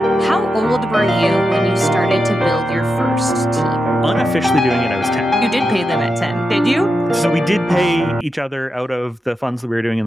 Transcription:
0.00 0.60 D#1 medium
0.00 0.60 D#2 medium
0.00 0.31 A#2 medium
0.00 0.61 D#3 medium
0.00 0.62 G3 medium
0.00 0.62 A#3 medium
0.00 0.04 G5 medium
0.00 0.61 G5 medium
0.63 2.36 D#2 medium
0.94 1.52 A#2 soft
0.94 1.10 D#5 medium
1.08 1.23 F5 medium
1.23 2.38 G3 soft
1.23 1.51 D5 medium
1.52 2.09 A#2 soft
1.52 1.80 D#5 medium
1.81 2.39 D#3 soft
1.81 2.09 F5 medium
2.11 2.40 A#2 soft
2.11 2.41 D5 medium
2.40 4.10 D#2 medium
2.40 3.24 C5 medium
2.69 3.27 A#2 soft
2.98 4.10 C4 soft
3.28 3.84 A#2 soft
3.56 4.12 D#3 soft
3.86 4.14 A#2 soft
4.15 5.86 F2 medium
4.44 5.02 C3 soft
4.44 4.59 G5 medium
4.58 4.71 G#5 medium
4.70 5.87 C4 soft
4.70 4.99 F5 medium
5.02 5.60 C3 soft
5.02 5.29 G5 medium
5.32 5.89 G#3 soft
5.32 5.59 G#5 medium
5.60 5.89 C3 soft
5.60 5.91 G5 medium
5.90 7.66 A#2 medium
5.90 6.75 F5 medium
6.21 6.78 F3 soft
6.50 7.66 D4 soft
6.79 7.38 F3 soft
7.10 7.68 A#3 soft
7.10 7.24 F5 medium
7.24 7.66 D5 medium
7.39 7.68 F3 soft
7.69 8.21 D#2 medium
8.00 8.21 A#2 soft

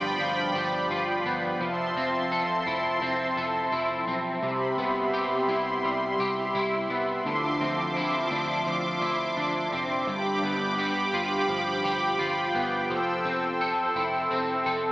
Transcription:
0.00 0.15 G1 loud
0.00 1.60 G2 medium
0.00 4.39 F3 medium
0.00 1.25 B3 medium
0.00 0.90 F4 medium
0.00 0.54 G4 medium
0.00 1.58 D5 medium
0.00 1.58 G5 medium
0.00 1.58 B5 medium
0.19 0.50 G1 medium
0.19 1.60 F3 medium
0.54 0.85 G1 medium
0.54 1.68 G4 medium
0.90 1.21 G1 loud
0.90 2.66 F4 medium
1.24 1.56 G1 medium
1.24 1.68 B3 medium
1.60 1.91 F1 loud
1.60 4.43 F3 medium
1.60 10.04 E5 medium
1.60 4.40 A5 medium
1.60 4.40 C6 medium
1.95 2.42 F1 medium
1.95 3.01 C4 medium
2.32 3.36 A4 medium
2.66 2.97 F1 loud
2.66 3.72 E4 medium
3.01 3.32 F1 medium
3.01 4.07 C4 medium
3.37 3.68 F1 medium
3.37 4.50 A4 medium
3.72 4.03 F1 loud
3.72 5.48 E4 medium
4.07 4.38 B1 medium
4.07 4.78 C4 medium
4.42 4.74 C2 medium
4.42 7.25 C3 medium
4.42 7.22 G4 medium
4.42 7.22 B5 medium
4.42 7.22 C6 medium
4.77 5.24 C2 loud
4.77 6.89 B3 medium
5.14 6.19 G4 medium
5.48 5.79 C2 loud
5.48 6.55 E4 medium
5.84 6.15 C2 medium
5.84 7.32 G3 medium
6.19 6.50 C2 medium
6.19 7.33 G4 medium
6.55 6.86 C2 loud
6.55 7.97 E4 medium
6.89 7.21 C2 medium
6.89 7.32 B3 medium
7.25 7.56 D2 loud
7.25 10.76 D3 medium
7.25 10.05 F3 medium
7.25 10.05 C6 medium
7.25 10.05 D6 medium
7.60 8.07 D2 medium
7.60 9.71 C4 medium
7.97 9.00 E4 medium
8.31 8.62 D2 loud
8.31 9.37 D4 medium
8.66 8.97 D2 medium
8.66 10.46 F3 medium
9.02 9.33 D2 loud
9.02 10.14 E4 medium
9.37 9.68 D2 medium
9.37 11.13 D4 medium
9.72 10.03 F1 medium
9.72 10.15 C4 medium
10.07 10.38 G1 loud
10.07 12.90 G2 medium
10.07 12.87 G4 medium
10.07 14.91 G5 medium
10.07 12.87 B5 medium
10.07 12.87 D6 medium
10.43 10.90 G1 medium
10.43 12.53 B3 medium
10.78 11.83 G4 medium
11.14 11.45 G1 loud
11.14 12.19 F4 medium
11.49 11.80 G1 loud
11.49 12.90 F3 medium
11.84 12.15 G1 medium
11.84 12.97 G4 medium
12.19 12.50 G1 medium
12.19 13.96 F4 medium
12.55 12.86 G1 medium
12.55 12.97 B3 medium
12.89 13.21 F1 medium
12.89 14.91 F3 medium
12.89 14.91 A4 medium
12.89 14.91 C6 medium
12.89 14.91 E6 medium
13.25 13.72 F1 loud
13.25 14.30 C4 medium
13.61 14.65 A4 medium
13.96 14.27 F1 loud
13.96 14.91 E4 medium
14.31 14.62 F1 medium
14.31 14.91 C4 medium
14.66 14.91 F1 medium
14.66 14.91 A4 medium

